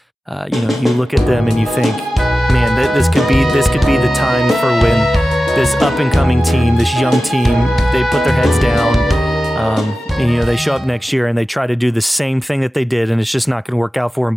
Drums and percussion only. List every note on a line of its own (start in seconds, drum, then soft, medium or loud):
0.52 snare medium
0.69 snare medium
0.85 snare medium
1.17 kick medium
1.17 closed hi-hat medium
1.50 closed hi-hat medium
1.83 snare medium
1.83 closed hi-hat medium
2.17 kick medium
2.17 closed hi-hat medium
2.50 kick medium
2.50 closed hi-hat medium
2.67 closed hi-hat soft
2.83 closed hi-hat medium
3.00 closed hi-hat soft
3.15 snare loud
3.15 closed hi-hat medium
3.33 kick medium
3.49 closed hi-hat medium
3.66 kick medium
3.82 kick loud
3.82 closed hi-hat medium
4.16 closed hi-hat medium
4.49 snare loud
4.49 closed hi-hat medium
4.81 kick medium
4.81 open hi-hat soft
5.15 kick medium
5.15 closed hi-hat medium
5.31 closed hi-hat soft
5.48 closed hi-hat medium
5.64 closed hi-hat soft
5.80 snare loud
5.80 closed hi-hat medium
6.14 kick loud
6.14 closed hi-hat medium
6.47 closed hi-hat medium
6.79 closed hi-hat medium
7.12 snare medium
7.12 closed hi-hat medium
7.45 kick medium
7.45 closed hi-hat medium
7.78 kick medium
7.78 closed hi-hat medium
8.12 snare soft
8.12 closed hi-hat medium
8.28 closed hi-hat soft
8.43 snare loud
8.43 closed hi-hat medium
8.61 kick medium
8.77 closed hi-hat medium
8.94 kick medium
9.10 kick loud
9.10 closed hi-hat medium
9.44 closed hi-hat medium
9.77 snare loud
9.77 closed hi-hat medium
10.09 kick medium
10.09 closed hi-hat medium
10.42 kick medium
10.42 closed hi-hat medium
10.76 snare soft
10.76 closed hi-hat medium
11.06 snare loud
11.06 closed hi-hat medium
11.25 kick medium
11.40 closed hi-hat medium